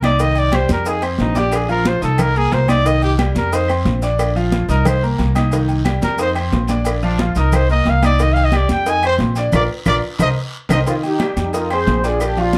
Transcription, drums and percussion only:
0.03 cowbell, low bongo, high conga, low agogo, short guiro, claves
0.19 cowbell, high conga, low agogo, long guiro, maracas
0.35 high conga, low agogo, maracas
0.52 cowbell, high conga, low agogo, short guiro, claves, maracas
0.69 high conga, short guiro, maracas
0.86 cowbell, high conga, low agogo, long guiro, maracas
1.02 high conga, low agogo, claves, maracas
1.18 cowbell, high conga, low timbale, short guiro, maracas
1.35 cowbell, high conga, low agogo, short guiro, maracas
1.52 cowbell, low agogo, long guiro, claves, maracas
1.69 high conga, maracas
1.85 cowbell, high conga, low agogo, short guiro, maracas
2.02 cowbell, high conga, short guiro, maracas
2.18 cowbell, high conga, low conga, low agogo, long guiro, claves, maracas
2.35 high conga, maracas
2.52 cowbell, high conga, low timbale, low agogo, short guiro, maracas
2.68 cowbell, high conga, low agogo, short guiro, claves, maracas
2.85 cowbell, low agogo, long guiro, maracas
3.02 high conga, low agogo, maracas
3.19 cowbell, high conga, low agogo, short guiro, claves, maracas
3.35 high conga, short guiro, maracas
3.52 cowbell, high conga, low agogo, long guiro, maracas
3.68 high conga, low agogo, claves, maracas
3.85 cowbell, high conga, short guiro, maracas
4.02 cowbell, low agogo, short guiro, maracas
4.19 cowbell, high conga, low agogo, long guiro, claves, maracas
4.36 high conga, maracas
4.52 cowbell, high conga, low agogo, short guiro, maracas
4.69 cowbell, high conga, short guiro, maracas
4.85 cowbell, high conga, low conga, low agogo, long guiro, claves, maracas
5.03 high conga, maracas
5.19 cowbell, high conga, low agogo, short guiro, maracas
5.35 cowbell, high conga, low agogo, short guiro, claves, maracas
5.51 cowbell, low agogo, long guiro, maracas
5.69 high conga, low agogo, maracas
5.85 cowbell, high conga, low agogo, short guiro, claves, maracas
6.02 high conga, short guiro, maracas
6.18 cowbell, high conga, low agogo, long guiro, maracas
6.35 high conga, low agogo, claves, maracas
6.52 cowbell, high conga, low timbale, short guiro, maracas
6.67 cowbell, high conga, low agogo, short guiro, maracas
6.84 cowbell, high conga, low agogo, long guiro, claves, maracas
7.02 high conga, maracas
7.19 cowbell, high conga, low agogo, short guiro, maracas
7.35 cowbell, high conga, short guiro, maracas
7.52 cowbell, high conga, low conga, low agogo, long guiro, claves, maracas
7.69 high conga, maracas
7.85 cowbell, high conga, low agogo, short guiro, maracas
8.03 cowbell, high conga, low agogo, short guiro, claves, maracas
8.19 cowbell, low agogo, long guiro, maracas
8.36 high conga, low agogo, maracas
8.52 cowbell, high conga, low agogo, short guiro, claves, maracas
8.69 high conga, short guiro, maracas
8.86 cowbell, high conga, low agogo, long guiro, maracas
9.03 high conga, low agogo, claves, maracas
9.19 cowbell, high conga, low timbale, short guiro, maracas
9.36 cowbell, low agogo, short guiro, maracas
9.52 cowbell, low conga, high timbale, long guiro, claves, maracas
9.85 cowbell, low conga, high timbale, long guiro, claves, maracas
10.19 cowbell, low conga, high timbale, long guiro, claves, maracas
10.69 cowbell, low conga, high timbale, long guiro, claves, maracas
10.86 cowbell, high conga, low agogo, long guiro, maracas
11.03 high conga, low agogo, maracas
11.19 cowbell, high conga, low agogo, short guiro, claves, maracas
11.37 high conga, short guiro, maracas
11.53 cowbell, high conga, low agogo, long guiro, maracas
11.70 high conga, low agogo, claves, maracas
11.87 cowbell, high conga, low timbale, short guiro, maracas
12.04 cowbell, low agogo, short guiro, maracas
12.20 cowbell, high conga, low agogo, long guiro, claves, maracas
12.37 high conga, maracas
12.53 cowbell, high conga, low agogo, maracas

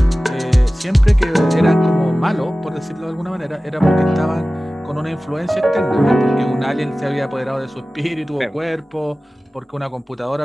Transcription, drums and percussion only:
0.11 shaker
0.26 cross-stick, shaker
0.40 shaker
0.53 kick, shaker
0.67 shaker
0.81 shaker
0.95 kick, shaker
1.08 kick, shaker
1.22 cross-stick, shaker
1.35 cross-stick, shaker
1.51 shaker

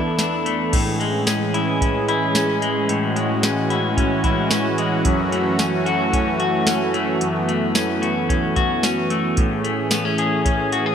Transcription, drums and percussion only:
0.19 snare, closed hi-hat, tambourine
0.46 closed hi-hat
0.73 kick, closed hi-hat, crash
1.01 closed hi-hat
1.27 snare, closed hi-hat, tambourine
1.54 closed hi-hat
1.81 kick, closed hi-hat
2.08 closed hi-hat
2.35 snare, closed hi-hat, tambourine
2.62 closed hi-hat
2.89 closed hi-hat
3.16 closed hi-hat
3.43 snare, closed hi-hat, tambourine
3.70 closed hi-hat
3.97 kick, closed hi-hat
4.24 kick, closed hi-hat
4.51 snare, closed hi-hat, tambourine
4.78 closed hi-hat
5.05 kick, closed hi-hat
5.32 closed hi-hat
5.59 snare, closed hi-hat, tambourine
5.86 closed hi-hat
6.13 kick, closed hi-hat
6.40 closed hi-hat
6.67 snare, closed hi-hat, tambourine
6.94 closed hi-hat
7.21 closed hi-hat
7.49 closed hi-hat
7.75 snare, closed hi-hat, tambourine
8.03 closed hi-hat
8.30 kick, closed hi-hat
8.56 kick, closed hi-hat
8.83 snare, closed hi-hat, tambourine
9.10 closed hi-hat
9.37 kick, closed hi-hat
9.65 closed hi-hat
9.91 snare, closed hi-hat, tambourine
10.18 closed hi-hat
10.45 kick, closed hi-hat
10.72 closed hi-hat

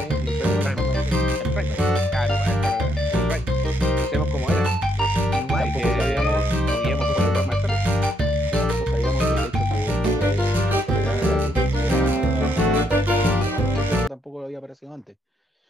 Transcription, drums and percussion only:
0.11 high conga, low conga, high timbale, long guiro
0.44 high conga, high timbale, low timbale, short guiro
0.61 high timbale, short guiro
0.78 high conga, low conga, high timbale, long guiro
1.11 high conga, high timbale, short guiro
1.28 high timbale, short guiro
1.45 high conga, low conga, high timbale, long guiro
1.78 high conga, high timbale, short guiro
1.95 high timbale, short guiro
2.12 high conga, high timbale, long guiro
2.46 high conga, high timbale, short guiro
2.63 high timbale, short guiro
2.80 high conga, low conga, high timbale, long guiro
3.13 high conga, high timbale, low timbale, short guiro
3.30 high timbale, short guiro
3.47 high conga, low conga, high timbale, long guiro
3.80 high conga, high timbale, short guiro
3.97 high timbale, short guiro
4.14 high conga, low conga, high timbale, long guiro
4.48 high conga, low conga, high timbale, short guiro
4.65 high timbale, short guiro
4.81 high conga, high timbale, long guiro
5.16 high conga, high timbale, short guiro
5.32 high timbale, short guiro
5.49 high conga, low conga, high timbale, long guiro
5.83 high conga, high timbale, low timbale, short guiro
6.00 high timbale, short guiro
6.17 high conga, high timbale, long guiro
6.50 high conga, high timbale, short guiro
6.67 high timbale, short guiro
6.84 high conga, low conga, high timbale, long guiro
7.18 high conga, high timbale, low timbale, short guiro
7.35 high timbale, short guiro
7.52 high conga, high timbale, long guiro
7.85 high conga, high timbale, short guiro
8.02 high timbale, short guiro
8.19 high conga, low conga, high timbale, long guiro
8.53 high conga, high timbale, short guiro
8.69 high timbale, short guiro
8.86 high conga, high timbale, long guiro
9.20 high conga, high timbale, short guiro
9.36 high timbale, short guiro
9.53 high conga, low conga, high timbale, long guiro
9.71 high timbale
9.87 high conga, short guiro
10.04 low timbale, short guiro
10.21 cowbell, high conga, long guiro
10.54 cowbell, high conga, short guiro
10.71 short guiro
10.88 cowbell, high conga, low conga, long guiro
11.22 cowbell, high conga, low timbale, short guiro
11.39 short guiro
11.55 cowbell, high conga, low conga, long guiro
11.89 cowbell, high conga, short guiro
12.06 short guiro
12.23 cowbell, high conga, low conga, long guiro
12.57 cowbell, high conga, short guiro
12.74 short guiro
12.90 cowbell, high conga, long guiro
13.24 cowbell, high conga, short guiro
13.41 short guiro
13.58 cowbell, high conga, low conga, long guiro
13.91 cowbell, high conga, low timbale, short guiro

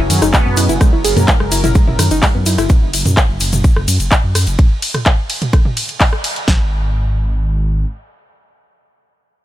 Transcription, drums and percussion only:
0.10 open hi-hat, ride, shaker
0.22 cross-stick, closed hi-hat, shaker
0.34 kick, clap, closed hi-hat, shaker
0.57 open hi-hat, ride, shaker
0.69 closed hi-hat, shaker
0.81 kick, cross-stick, closed hi-hat, shaker
1.04 open hi-hat, ride, shaker
1.17 closed hi-hat, mid tom, shaker
1.28 kick, clap, closed hi-hat, shaker
1.40 cross-stick
1.52 open hi-hat, ride, shaker
1.64 closed hi-hat, mid tom, shaker
1.75 kick, closed hi-hat, shaker
1.87 mid tom
1.99 cross-stick, open hi-hat, ride, shaker
2.11 closed hi-hat, shaker
2.23 kick, clap, open hi-hat, shaker
2.46 open hi-hat, ride, shaker
2.58 cross-stick, closed hi-hat, shaker
2.69 kick, closed hi-hat, shaker
2.93 open hi-hat, ride, shaker
3.06 closed hi-hat, mid tom, shaker
3.17 kick, cross-stick, clap, closed hi-hat, shaker
3.40 open hi-hat, ride, shaker
3.53 closed hi-hat, mid tom, shaker
3.64 kick, closed hi-hat, shaker
3.76 cross-stick
3.88 open hi-hat, ride, shaker
4.00 closed hi-hat, shaker
4.12 kick, clap, closed hi-hat, shaker
4.35 cross-stick, open hi-hat, ride, shaker
4.46 closed hi-hat, shaker
4.59 kick, closed hi-hat
4.82 open hi-hat, ride
4.94 cross-stick, closed hi-hat, mid tom
5.06 kick, clap, closed hi-hat
5.30 open hi-hat, ride
5.42 closed hi-hat, mid tom
5.53 kick, cross-stick, closed hi-hat
5.65 mid tom
5.77 open hi-hat, ride
5.89 closed hi-hat
6.01 kick, clap, open hi-hat
6.13 cross-stick
6.24 open hi-hat, ride
6.36 closed hi-hat
6.48 kick, snare

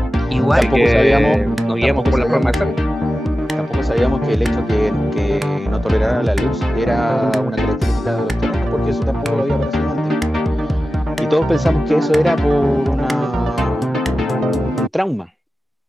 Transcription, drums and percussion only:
0.14 kick
0.50 kick
0.62 finger snap
0.86 kick
1.34 kick
1.58 finger snap
2.06 kick
2.42 kick
2.54 finger snap
2.78 kick
3.26 kick
3.50 finger snap
3.74 kick
3.98 kick
4.34 kick
4.46 finger snap
4.70 kick
5.18 kick
5.42 finger snap
5.90 kick
6.26 kick
6.38 finger snap
6.62 kick
7.34 finger snap
7.82 kick, crash
8.30 finger snap
8.54 kick
9.02 kick
9.26 finger snap
10.22 finger snap
10.46 kick
10.70 kick
10.94 kick
11.18 finger snap
11.66 kick
12.14 finger snap
12.38 kick
12.86 kick
13.10 finger snap
13.58 closed hi-hat
13.82 closed hi-hat
14.06 finger snap, closed hi-hat
14.30 closed hi-hat
14.53 closed hi-hat
14.78 closed hi-hat

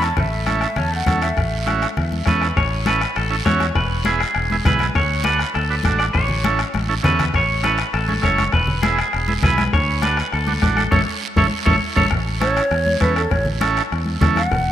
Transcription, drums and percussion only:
0.02 bombo rim, short guiro
0.17 bombo low, bombo rim, low conga, long guiro
0.46 bombo rim, high conga, short guiro
0.61 bombo rim, short guiro
0.76 bombo rim, low conga, long guiro
1.06 bombo low, bombo rim, high conga, low conga, short guiro
1.22 bombo rim, short guiro
1.37 bombo low, bombo rim, long guiro
1.67 bombo rim, high conga, short guiro
1.82 bombo rim, short guiro
1.97 bombo rim, low conga, long guiro
2.12 high conga
2.26 bombo low, bombo rim, high conga, short guiro
2.42 bombo rim, short guiro
2.57 bombo low, bombo rim, high conga, long guiro
2.86 bombo rim, high conga, short guiro
3.01 bombo rim, short guiro
3.15 bombo rim, high conga, long guiro
3.45 bombo low, bombo rim, high conga, short guiro
3.60 bombo rim, high conga, short guiro
3.75 bombo low, bombo rim, high conga, long guiro
4.05 bombo rim, high conga, short guiro
4.20 bombo rim, short guiro
4.35 bombo rim, high conga, long guiro
4.50 high conga
4.65 bombo low, bombo rim, high conga, low conga, short guiro
4.79 bombo rim, high conga, short guiro
4.94 bombo low, bombo rim, high conga, long guiro
5.24 bombo rim, high conga, short guiro
5.39 bombo rim, short guiro
5.54 bombo rim, high conga, long guiro
5.83 bombo low, bombo rim, high conga, short guiro
6.00 bombo rim, short guiro
6.14 bombo low, bombo rim, high conga, long guiro
6.29 low conga
6.44 bombo rim, high conga, short guiro
6.59 bombo rim, short guiro
6.74 bombo rim, high conga, long guiro
7.04 bombo low, bombo rim, low conga, short guiro
7.19 bombo rim, low conga, short guiro
7.34 bombo low, bombo rim, high conga, long guiro
7.64 bombo rim, high conga, short guiro
7.78 bombo rim, short guiro
7.94 bombo rim, high conga, long guiro
8.09 high conga
8.23 bombo low, bombo rim, high conga, short guiro
8.38 bombo rim, high conga, short guiro
8.52 bombo low, bombo rim, high conga, long guiro
8.67 low conga
8.83 bombo rim, high conga, short guiro
8.98 bombo rim, short guiro
9.13 bombo rim, high conga, long guiro
9.28 high conga
9.43 bombo low, bombo rim, high conga, low conga, short guiro
9.58 bombo rim, high conga, short guiro
9.73 bombo low, bombo rim, high conga, long guiro
10.02 bombo rim, high conga, short guiro
10.17 bombo rim, short guiro
10.32 bombo rim, high conga, long guiro
10.47 high conga
10.62 bombo low, bombo rim, high conga, short guiro
10.77 bombo rim, high conga, short guiro
10.92 bombo low, high conga, long guiro
11.36 bombo low, high conga, long guiro
11.66 bombo low, high conga
11.96 bombo low, high conga, long guiro
12.11 bombo low, bombo rim, high conga, long guiro
12.41 bombo rim, high conga, short guiro
12.57 bombo rim, short guiro
12.71 bombo rim, high conga, long guiro
12.86 high conga
13.00 bombo low, bombo rim, high conga, short guiro
13.16 bombo rim, short guiro
13.31 bombo low, bombo rim, high conga, long guiro
13.45 low conga
13.61 bombo rim, high conga, short guiro
13.77 bombo rim, short guiro
13.92 bombo rim, high conga, long guiro
14.06 high conga
14.21 bombo low, bombo rim, high conga, low conga, short guiro
14.36 bombo rim, high conga, short guiro
14.51 bombo low, bombo rim, high conga, long guiro

